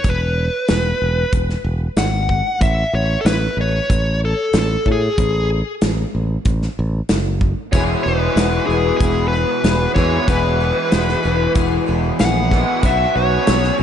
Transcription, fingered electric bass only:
0.04 0.48 E1 medium
0.70 0.92 E1 medium
1.02 1.23 E1 medium
1.33 1.55 E1 medium
1.64 1.87 E1 medium
1.97 2.40 G#1 medium
2.61 2.83 A1 medium
2.93 3.15 A1 medium
3.25 3.47 A1 medium
3.57 3.79 A1 medium
3.90 4.33 A1 medium
4.54 4.75 A1 medium
4.86 5.08 A2 medium
5.18 5.61 A1 medium
5.83 6.04 A1 medium
6.15 6.36 A1 medium
6.45 6.67 A1 medium
6.79 7.00 A1 medium
7.09 7.53 F#1 medium
7.73 7.95 E1 medium
8.06 8.27 E1 medium
8.36 8.58 E1 medium
8.69 8.90 E1 medium
9.00 9.44 E1 medium
9.64 9.86 E1 medium
9.95 10.18 E2 medium
10.28 10.71 E1 medium
10.93 11.14 E1 medium
11.25 11.46 E1 medium
11.56 11.77 E1 medium
11.89 12.10 E1 medium
12.20 12.63 A#1 medium
12.83 13.05 B1 medium
13.16 13.37 B1 medium
13.48 13.69 B1 medium

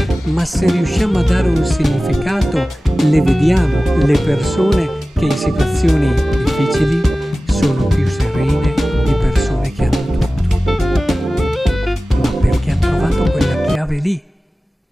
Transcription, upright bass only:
0.10 0.37 C2 medium
0.55 0.67 F2 medium
0.85 1.11 F2 medium
1.13 1.52 A#1 medium
1.55 1.69 C2 medium
1.84 2.10 A2 medium
2.13 2.27 G2 medium
2.41 2.68 C2 medium
2.86 2.98 F2 medium
3.15 3.41 F2 medium
3.43 3.82 A#1 medium
3.86 4.00 C2 medium
4.15 4.41 A2 medium
4.43 4.58 D2 medium
4.72 4.99 D2 loud
5.16 5.29 G2 medium
5.46 5.73 F#2 medium
5.74 6.14 C2 medium
6.17 6.32 D2 medium
6.46 6.73 C3 medium
6.74 6.89 A1 medium
7.04 7.31 D2 loud
7.49 7.61 G2 loud
7.78 8.05 F#2 medium
8.07 8.46 C2 medium
8.48 8.63 D2 medium
8.77 8.91 C2 medium
8.93 9.05 B1 medium
9.06 9.21 A1 medium
9.22 9.34 G1 medium
9.35 9.62 G1 loud
9.79 9.92 C2 medium
10.09 10.35 C2 medium
10.37 10.76 F1 medium
10.79 10.94 G1 medium
11.09 11.35 E2 medium
11.38 11.52 D2 medium
11.67 11.93 G1 medium
12.11 12.23 C2 loud
12.40 12.67 C2 medium
12.69 13.07 F1 medium
13.10 13.25 G1 medium
13.39 13.66 E2 medium
13.68 13.75 B1 medium

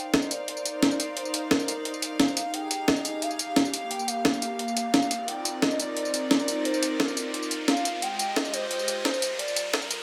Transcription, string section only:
0.00 3.87 D#4 medium
0.00 2.51 A#4 medium
0.00 2.51 C5 medium
0.00 2.51 D5 medium
0.00 5.24 F5 medium
2.54 5.25 G4 medium
2.54 3.90 G#4 medium
3.90 5.27 A#3 medium
5.28 8.00 C4 medium
5.28 8.00 D#4 medium
5.28 10.03 F4 medium
5.28 8.00 A#4 medium
5.28 8.00 D5 medium
8.02 9.38 G#3 medium
8.02 9.38 G4 medium
8.02 9.38 D#5 medium
9.39 10.03 G3 medium
9.39 10.03 A#4 medium

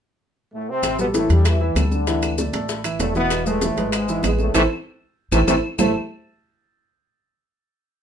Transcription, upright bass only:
0.83 1.26 A1 medium
1.29 1.73 E2 medium
1.75 2.48 D2 medium
2.53 2.96 A1 medium
2.99 3.71 E1 medium
3.77 4.20 G#1 medium
4.23 4.52 A1 medium
4.54 4.66 A1 medium
5.32 5.43 A1 loud
5.47 5.59 A1 medium
5.78 5.93 A1 medium

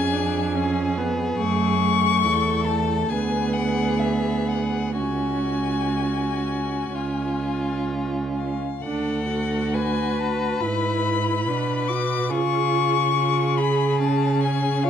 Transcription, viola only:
0.00 0.14 C#4 soft
0.13 0.56 D4 soft
0.55 0.99 C#4 soft
0.98 1.41 B3 soft
1.39 1.82 A3 soft
1.83 3.13 A3 soft
3.11 4.99 B3 soft
5.01 6.91 C#4 soft
6.96 8.59 C#4 soft
8.84 9.26 D4 soft
9.31 10.63 F#4 soft
10.61 11.49 E4 soft
11.48 11.91 D4 soft
11.89 12.31 F#4 soft
12.32 13.15 F4 soft
13.17 13.60 F4 soft
13.59 14.02 G#4 soft
14.00 14.85 C#4 soft
14.84 14.90 F4 soft

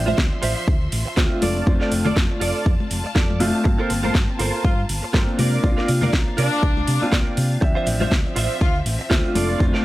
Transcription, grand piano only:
0.00 1.14 F3 medium
0.00 1.15 C4 medium
0.00 1.15 D4 medium
0.00 1.15 E5 medium
1.16 1.64 A3 medium
1.16 1.64 C4 medium
1.16 1.64 D4 medium
1.16 1.64 F4 medium
1.66 3.01 A3 medium
1.66 3.01 C4 medium
1.66 3.02 D4 medium
1.66 3.02 F4 medium
3.40 3.62 A3 medium
3.40 3.62 C4 medium
3.40 3.63 D4 medium
3.40 3.63 F4 loud
3.64 5.11 A#3 medium
3.64 5.11 C4 medium
3.64 5.11 F4 medium
3.64 5.12 A5 medium
5.13 5.61 A#3 medium
5.13 5.61 C4 medium
5.13 5.61 D4 medium
5.13 5.61 F4 medium
5.63 6.98 A#3 medium
5.63 6.98 C4 medium
5.63 6.98 D4 medium
5.63 6.98 F4 medium
7.01 7.59 A#3 medium
7.01 7.59 C4 medium
7.01 7.60 D4 medium
7.01 7.60 F4 medium
7.61 9.08 F3 medium
7.61 9.08 C4 medium
7.61 9.08 D4 medium
7.61 9.09 E5 medium
9.10 9.57 A3 medium
9.10 9.58 C4 medium
9.10 9.58 D4 medium
9.10 9.58 F4 medium
9.59 9.84 A3 medium
9.59 9.84 C4 medium
9.59 9.84 D4 medium
9.59 9.84 F4 loud

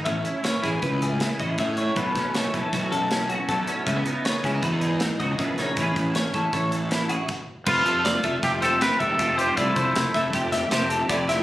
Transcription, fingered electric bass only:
0.07 0.22 A1 medium
0.64 0.79 A1 medium
0.82 1.28 C#2 medium
1.40 1.55 A1 medium
1.59 1.89 A2 medium
1.97 2.12 B1 medium
2.16 2.46 B1 medium
2.54 2.61 B1 medium
2.73 3.34 B1 medium
3.49 3.64 B1 medium
3.87 4.02 C#2 medium
4.44 4.59 C#2 medium
4.63 5.09 E2 medium
5.20 5.35 C#2 medium
5.39 5.69 A#1 medium
5.77 5.92 A1 medium
5.96 6.26 A1 medium
6.34 6.42 A1 medium
6.53 7.14 A1 medium
7.66 7.82 F1 medium
7.85 8.16 F1 medium
8.24 8.39 F1 medium
8.43 8.89 F1 medium
9.01 9.16 E1 medium
9.19 9.50 F1 loud
9.58 9.73 C2 medium
9.76 9.91 C2 medium
9.95 10.03 F1 medium
10.15 10.30 F1 medium
10.34 10.64 F1 medium
10.71 11.02 F1 medium
11.09 11.40 F1 medium

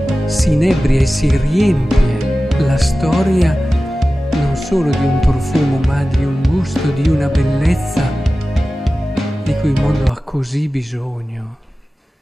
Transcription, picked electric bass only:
0.09 0.33 G#1 loud
0.39 0.64 G#1 loud
0.69 0.94 A#1 loud
1.00 1.37 G#1 medium
1.60 1.90 G#1 medium
1.90 2.15 A#1 medium
2.21 2.45 C2 medium
2.51 2.76 C#2 loud
2.82 3.06 C#2 loud
3.12 3.36 D#2 medium
3.42 3.78 C#2 medium
4.02 4.62 C#2 medium
4.62 4.87 F1 medium
4.93 5.17 F#1 loud
5.23 5.53 F#1 medium
5.53 5.77 G#1 loud
5.84 6.20 F#1 medium
6.45 6.93 F#1 loud
7.06 7.29 F#1 medium
7.35 7.59 G#1 loud
7.65 7.89 G#1 loud
7.96 8.20 A#1 loud
8.26 8.62 G#1 loud
8.87 9.11 G#1 loud
9.17 9.41 G#2 loud
9.46 9.70 G#1 medium
9.77 10.01 G#1 loud

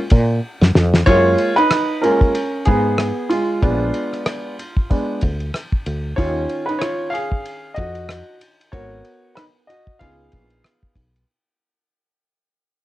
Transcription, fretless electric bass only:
0.12 0.39 A#2 medium
0.61 0.73 F#2 medium
0.75 1.03 F2 medium
1.07 1.35 F#2 medium
2.67 3.10 G#2 medium
3.63 3.90 A#1 medium
5.23 5.50 D2 medium
5.86 6.13 D2 medium
6.18 6.45 D#2 medium
7.78 8.21 F2 medium
8.73 9.00 G#1 medium
10.01 10.28 C#2 medium
10.33 10.60 A#1 medium
10.95 11.23 B1 medium

